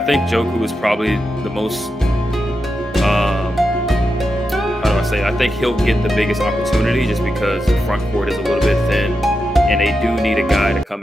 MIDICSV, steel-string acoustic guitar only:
0, 0, Header, 1, 2, 480
1, 0, Start_track
1, 0, Key_signature, -5, "minor"
1, 0, Tempo, 628931
1, 96, Time_signature, 6, 3, 24, 8
1, 8267, End_track
2, 0, Start_track
2, 0, Title_t, "Steel-string acoustic guitar"
2, 0, Program_c, 0, 25
2, 0, Note_on_c, 0, 53, 32
2, 0, Note_on_c, 0, 56, 36
2, 0, Note_on_c, 0, 60, 37
2, 0, Note_on_c, 0, 65, 43
2, 89, Note_off_c, 0, 53, 0
2, 89, Note_on_c, 0, 41, 58
2, 90, Note_off_c, 0, 65, 0
2, 91, Note_off_c, 0, 56, 0
2, 94, Note_off_c, 0, 60, 0
2, 94, Note_on_c, 0, 48, 57
2, 98, Note_on_c, 0, 53, 64
2, 100, Note_on_c, 0, 56, 60
2, 105, Note_on_c, 0, 60, 67
2, 105, Note_on_c, 0, 65, 63
2, 322, Note_off_c, 0, 65, 0
2, 331, Note_off_c, 0, 60, 0
2, 331, Note_on_c, 0, 65, 42
2, 332, Note_off_c, 0, 41, 0
2, 335, Note_off_c, 0, 48, 0
2, 337, Note_off_c, 0, 53, 0
2, 338, Note_off_c, 0, 56, 0
2, 340, Note_on_c, 0, 60, 48
2, 348, Note_on_c, 0, 56, 40
2, 352, Note_on_c, 0, 53, 38
2, 558, Note_off_c, 0, 53, 0
2, 566, Note_off_c, 0, 56, 0
2, 568, Note_on_c, 0, 53, 50
2, 573, Note_off_c, 0, 65, 0
2, 575, Note_on_c, 0, 56, 50
2, 576, Note_off_c, 0, 60, 0
2, 585, Note_on_c, 0, 60, 54
2, 592, Note_on_c, 0, 65, 49
2, 798, Note_off_c, 0, 65, 0
2, 803, Note_off_c, 0, 60, 0
2, 807, Note_off_c, 0, 56, 0
2, 807, Note_on_c, 0, 65, 61
2, 808, Note_off_c, 0, 53, 0
2, 812, Note_on_c, 0, 60, 60
2, 816, Note_on_c, 0, 56, 55
2, 817, Note_on_c, 0, 53, 50
2, 823, Note_on_c, 0, 41, 49
2, 824, Note_on_c, 0, 48, 57
2, 1034, Note_off_c, 0, 53, 0
2, 1044, Note_on_c, 0, 53, 57
2, 1046, Note_off_c, 0, 56, 0
2, 1051, Note_off_c, 0, 65, 0
2, 1053, Note_off_c, 0, 60, 0
2, 1055, Note_on_c, 0, 56, 52
2, 1059, Note_off_c, 0, 41, 0
2, 1059, Note_off_c, 0, 48, 0
2, 1062, Note_on_c, 0, 60, 62
2, 1068, Note_on_c, 0, 65, 65
2, 1274, Note_off_c, 0, 65, 0
2, 1283, Note_on_c, 0, 65, 49
2, 1285, Note_off_c, 0, 60, 0
2, 1289, Note_off_c, 0, 53, 0
2, 1292, Note_off_c, 0, 56, 0
2, 1294, Note_on_c, 0, 60, 39
2, 1301, Note_on_c, 0, 56, 39
2, 1309, Note_on_c, 0, 53, 40
2, 1518, Note_off_c, 0, 53, 0
2, 1522, Note_on_c, 0, 46, 71
2, 1523, Note_off_c, 0, 56, 0
2, 1527, Note_on_c, 0, 53, 74
2, 1529, Note_off_c, 0, 65, 0
2, 1532, Note_on_c, 0, 56, 73
2, 1534, Note_off_c, 0, 60, 0
2, 1537, Note_on_c, 0, 61, 70
2, 1540, Note_on_c, 0, 65, 74
2, 1749, Note_off_c, 0, 53, 0
2, 1758, Note_off_c, 0, 56, 0
2, 1758, Note_on_c, 0, 53, 55
2, 1766, Note_off_c, 0, 61, 0
2, 1767, Note_on_c, 0, 56, 57
2, 1768, Note_off_c, 0, 46, 0
2, 1772, Note_off_c, 0, 65, 0
2, 1776, Note_on_c, 0, 61, 55
2, 1782, Note_on_c, 0, 65, 57
2, 1873, Note_off_c, 0, 65, 0
2, 1882, Note_on_c, 0, 65, 46
2, 1886, Note_off_c, 0, 53, 0
2, 1889, Note_off_c, 0, 61, 0
2, 1890, Note_off_c, 0, 56, 0
2, 1898, Note_on_c, 0, 61, 44
2, 1906, Note_on_c, 0, 56, 36
2, 2113, Note_off_c, 0, 65, 0
2, 2122, Note_on_c, 0, 65, 46
2, 2127, Note_off_c, 0, 61, 0
2, 2136, Note_off_c, 0, 56, 0
2, 2137, Note_on_c, 0, 61, 41
2, 2145, Note_on_c, 0, 56, 37
2, 2242, Note_on_c, 0, 46, 61
2, 2243, Note_off_c, 0, 56, 0
2, 2246, Note_off_c, 0, 61, 0
2, 2248, Note_off_c, 0, 65, 0
2, 2248, Note_on_c, 0, 53, 70
2, 2252, Note_on_c, 0, 56, 70
2, 2256, Note_on_c, 0, 61, 72
2, 2261, Note_on_c, 0, 65, 78
2, 2476, Note_off_c, 0, 53, 0
2, 2485, Note_off_c, 0, 56, 0
2, 2486, Note_on_c, 0, 53, 56
2, 2488, Note_off_c, 0, 46, 0
2, 2494, Note_off_c, 0, 61, 0
2, 2494, Note_on_c, 0, 56, 53
2, 2497, Note_off_c, 0, 65, 0
2, 2502, Note_on_c, 0, 61, 57
2, 2510, Note_on_c, 0, 65, 56
2, 2597, Note_off_c, 0, 65, 0
2, 2606, Note_on_c, 0, 65, 45
2, 2609, Note_off_c, 0, 53, 0
2, 2609, Note_off_c, 0, 61, 0
2, 2614, Note_off_c, 0, 56, 0
2, 2618, Note_on_c, 0, 61, 42
2, 2633, Note_on_c, 0, 56, 35
2, 2835, Note_off_c, 0, 65, 0
2, 2845, Note_on_c, 0, 65, 48
2, 2847, Note_off_c, 0, 61, 0
2, 2857, Note_on_c, 0, 61, 45
2, 2860, Note_off_c, 0, 56, 0
2, 2869, Note_on_c, 0, 56, 35
2, 2969, Note_off_c, 0, 56, 0
2, 2969, Note_off_c, 0, 65, 0
2, 2970, Note_on_c, 0, 46, 65
2, 2975, Note_off_c, 0, 61, 0
2, 2976, Note_on_c, 0, 53, 74
2, 2978, Note_on_c, 0, 56, 73
2, 2983, Note_on_c, 0, 61, 70
2, 2986, Note_on_c, 0, 65, 71
2, 3197, Note_off_c, 0, 53, 0
2, 3206, Note_on_c, 0, 53, 59
2, 3207, Note_off_c, 0, 56, 0
2, 3212, Note_off_c, 0, 46, 0
2, 3213, Note_off_c, 0, 61, 0
2, 3216, Note_on_c, 0, 56, 61
2, 3219, Note_off_c, 0, 65, 0
2, 3222, Note_on_c, 0, 61, 57
2, 3228, Note_on_c, 0, 65, 63
2, 3320, Note_off_c, 0, 65, 0
2, 3329, Note_off_c, 0, 53, 0
2, 3329, Note_on_c, 0, 65, 55
2, 3335, Note_off_c, 0, 56, 0
2, 3335, Note_off_c, 0, 61, 0
2, 3344, Note_on_c, 0, 61, 43
2, 3353, Note_on_c, 0, 56, 42
2, 3558, Note_off_c, 0, 65, 0
2, 3567, Note_on_c, 0, 65, 52
2, 3571, Note_off_c, 0, 61, 0
2, 3581, Note_on_c, 0, 61, 41
2, 3583, Note_off_c, 0, 56, 0
2, 3591, Note_on_c, 0, 56, 39
2, 3690, Note_off_c, 0, 65, 0
2, 3692, Note_off_c, 0, 56, 0
2, 3693, Note_on_c, 0, 46, 68
2, 3697, Note_off_c, 0, 61, 0
2, 3698, Note_on_c, 0, 53, 75
2, 3701, Note_on_c, 0, 56, 77
2, 3706, Note_on_c, 0, 61, 78
2, 3710, Note_on_c, 0, 65, 81
2, 3919, Note_off_c, 0, 53, 0
2, 3928, Note_on_c, 0, 53, 61
2, 3930, Note_off_c, 0, 56, 0
2, 3933, Note_off_c, 0, 46, 0
2, 3935, Note_off_c, 0, 61, 0
2, 3939, Note_on_c, 0, 56, 55
2, 3941, Note_off_c, 0, 65, 0
2, 3944, Note_on_c, 0, 61, 53
2, 3954, Note_on_c, 0, 65, 61
2, 4040, Note_off_c, 0, 65, 0
2, 4049, Note_on_c, 0, 65, 54
2, 4051, Note_off_c, 0, 53, 0
2, 4056, Note_off_c, 0, 56, 0
2, 4056, Note_off_c, 0, 61, 0
2, 4065, Note_on_c, 0, 61, 49
2, 4073, Note_on_c, 0, 56, 45
2, 4278, Note_off_c, 0, 65, 0
2, 4287, Note_on_c, 0, 65, 59
2, 4294, Note_off_c, 0, 61, 0
2, 4303, Note_off_c, 0, 56, 0
2, 4303, Note_on_c, 0, 61, 53
2, 4312, Note_on_c, 0, 56, 45
2, 4410, Note_off_c, 0, 65, 0
2, 4411, Note_off_c, 0, 56, 0
2, 4411, Note_on_c, 0, 46, 73
2, 4415, Note_off_c, 0, 61, 0
2, 4417, Note_on_c, 0, 53, 85
2, 4420, Note_on_c, 0, 56, 82
2, 4424, Note_on_c, 0, 61, 85
2, 4430, Note_on_c, 0, 65, 92
2, 4642, Note_off_c, 0, 53, 0
2, 4650, Note_off_c, 0, 56, 0
2, 4651, Note_on_c, 0, 53, 59
2, 4652, Note_off_c, 0, 46, 0
2, 4659, Note_off_c, 0, 61, 0
2, 4659, Note_on_c, 0, 56, 64
2, 4662, Note_off_c, 0, 65, 0
2, 4669, Note_on_c, 0, 61, 60
2, 4676, Note_on_c, 0, 65, 64
2, 4762, Note_off_c, 0, 65, 0
2, 4771, Note_on_c, 0, 65, 50
2, 4772, Note_off_c, 0, 53, 0
2, 4774, Note_off_c, 0, 61, 0
2, 4776, Note_off_c, 0, 56, 0
2, 4783, Note_on_c, 0, 61, 46
2, 4796, Note_on_c, 0, 56, 38
2, 5003, Note_off_c, 0, 65, 0
2, 5012, Note_on_c, 0, 65, 51
2, 5018, Note_off_c, 0, 61, 0
2, 5025, Note_off_c, 0, 56, 0
2, 5026, Note_on_c, 0, 61, 47
2, 5038, Note_on_c, 0, 56, 36
2, 5133, Note_off_c, 0, 65, 0
2, 5133, Note_on_c, 0, 46, 67
2, 5135, Note_off_c, 0, 56, 0
2, 5136, Note_on_c, 0, 53, 72
2, 5138, Note_off_c, 0, 61, 0
2, 5144, Note_on_c, 0, 56, 68
2, 5147, Note_on_c, 0, 61, 78
2, 5149, Note_on_c, 0, 65, 70
2, 5356, Note_off_c, 0, 53, 0
2, 5365, Note_on_c, 0, 53, 61
2, 5367, Note_off_c, 0, 56, 0
2, 5373, Note_off_c, 0, 46, 0
2, 5374, Note_off_c, 0, 61, 0
2, 5376, Note_on_c, 0, 56, 60
2, 5381, Note_off_c, 0, 65, 0
2, 5383, Note_on_c, 0, 61, 57
2, 5392, Note_on_c, 0, 65, 59
2, 5478, Note_off_c, 0, 65, 0
2, 5488, Note_on_c, 0, 65, 46
2, 5489, Note_off_c, 0, 53, 0
2, 5491, Note_off_c, 0, 61, 0
2, 5495, Note_off_c, 0, 56, 0
2, 5501, Note_on_c, 0, 61, 43
2, 5510, Note_on_c, 0, 56, 39
2, 5717, Note_off_c, 0, 65, 0
2, 5726, Note_on_c, 0, 65, 48
2, 5730, Note_off_c, 0, 61, 0
2, 5738, Note_off_c, 0, 56, 0
2, 5739, Note_on_c, 0, 61, 41
2, 5747, Note_on_c, 0, 56, 39
2, 5843, Note_off_c, 0, 56, 0
2, 5843, Note_on_c, 0, 46, 69
2, 5846, Note_off_c, 0, 61, 0
2, 5849, Note_on_c, 0, 53, 74
2, 5850, Note_off_c, 0, 65, 0
2, 5853, Note_on_c, 0, 56, 70
2, 5855, Note_on_c, 0, 61, 77
2, 5861, Note_on_c, 0, 65, 84
2, 6072, Note_off_c, 0, 53, 0
2, 6081, Note_on_c, 0, 53, 53
2, 6083, Note_off_c, 0, 56, 0
2, 6088, Note_off_c, 0, 46, 0
2, 6092, Note_off_c, 0, 61, 0
2, 6092, Note_on_c, 0, 56, 57
2, 6097, Note_off_c, 0, 65, 0
2, 6101, Note_on_c, 0, 61, 61
2, 6107, Note_on_c, 0, 65, 59
2, 6194, Note_off_c, 0, 65, 0
2, 6203, Note_on_c, 0, 65, 49
2, 6207, Note_off_c, 0, 61, 0
2, 6208, Note_off_c, 0, 53, 0
2, 6213, Note_off_c, 0, 56, 0
2, 6216, Note_on_c, 0, 61, 50
2, 6227, Note_on_c, 0, 56, 46
2, 6438, Note_off_c, 0, 65, 0
2, 6447, Note_on_c, 0, 65, 52
2, 6452, Note_off_c, 0, 61, 0
2, 6460, Note_off_c, 0, 56, 0
2, 6461, Note_on_c, 0, 61, 44
2, 6470, Note_on_c, 0, 56, 42
2, 6566, Note_off_c, 0, 56, 0
2, 6567, Note_on_c, 0, 46, 71
2, 6570, Note_off_c, 0, 65, 0
2, 6570, Note_on_c, 0, 53, 69
2, 6572, Note_off_c, 0, 61, 0
2, 6575, Note_on_c, 0, 56, 80
2, 6581, Note_on_c, 0, 61, 66
2, 6581, Note_on_c, 0, 65, 73
2, 6800, Note_off_c, 0, 53, 0
2, 6808, Note_off_c, 0, 56, 0
2, 6809, Note_on_c, 0, 53, 50
2, 6811, Note_off_c, 0, 46, 0
2, 6816, Note_off_c, 0, 61, 0
2, 6818, Note_off_c, 0, 65, 0
2, 6818, Note_on_c, 0, 56, 59
2, 6825, Note_on_c, 0, 61, 54
2, 6833, Note_on_c, 0, 65, 58
2, 6917, Note_off_c, 0, 65, 0
2, 6926, Note_on_c, 0, 65, 47
2, 6932, Note_off_c, 0, 53, 0
2, 6932, Note_off_c, 0, 61, 0
2, 6936, Note_off_c, 0, 56, 0
2, 6941, Note_on_c, 0, 61, 42
2, 6951, Note_on_c, 0, 56, 38
2, 7161, Note_off_c, 0, 65, 0
2, 7170, Note_on_c, 0, 65, 49
2, 7174, Note_off_c, 0, 61, 0
2, 7183, Note_off_c, 0, 56, 0
2, 7183, Note_on_c, 0, 61, 41
2, 7195, Note_on_c, 0, 56, 41
2, 7290, Note_on_c, 0, 49, 69
2, 7292, Note_off_c, 0, 56, 0
2, 7292, Note_off_c, 0, 65, 0
2, 7294, Note_on_c, 0, 53, 71
2, 7299, Note_off_c, 0, 61, 0
2, 7301, Note_on_c, 0, 56, 74
2, 7302, Note_on_c, 0, 60, 64
2, 7306, Note_on_c, 0, 65, 81
2, 7513, Note_off_c, 0, 53, 0
2, 7522, Note_on_c, 0, 53, 61
2, 7524, Note_off_c, 0, 56, 0
2, 7531, Note_off_c, 0, 60, 0
2, 7532, Note_off_c, 0, 49, 0
2, 7533, Note_on_c, 0, 56, 59
2, 7535, Note_off_c, 0, 65, 0
2, 7541, Note_on_c, 0, 60, 63
2, 7544, Note_on_c, 0, 65, 64
2, 7638, Note_off_c, 0, 65, 0
2, 7647, Note_on_c, 0, 65, 50
2, 7648, Note_off_c, 0, 53, 0
2, 7651, Note_off_c, 0, 60, 0
2, 7654, Note_off_c, 0, 56, 0
2, 7660, Note_on_c, 0, 60, 50
2, 7669, Note_on_c, 0, 56, 37
2, 7881, Note_off_c, 0, 65, 0
2, 7890, Note_on_c, 0, 65, 50
2, 7893, Note_off_c, 0, 60, 0
2, 7902, Note_off_c, 0, 56, 0
2, 7903, Note_on_c, 0, 60, 47
2, 7913, Note_on_c, 0, 56, 45
2, 8008, Note_on_c, 0, 49, 74
2, 8011, Note_off_c, 0, 56, 0
2, 8012, Note_off_c, 0, 65, 0
2, 8015, Note_off_c, 0, 60, 0
2, 8016, Note_on_c, 0, 53, 75
2, 8020, Note_on_c, 0, 56, 77
2, 8024, Note_on_c, 0, 60, 77
2, 8025, Note_on_c, 0, 65, 73
2, 8241, Note_off_c, 0, 53, 0
2, 8252, Note_off_c, 0, 49, 0
2, 8252, Note_off_c, 0, 56, 0
2, 8259, Note_off_c, 0, 60, 0
2, 8260, Note_off_c, 0, 65, 0
2, 8267, End_track
0, 0, End_of_file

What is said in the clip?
think Joku is probably the most, um, how do I say? I think he'll get the biggest opportunity just because the front court is a little bit thin and they do need a guy to come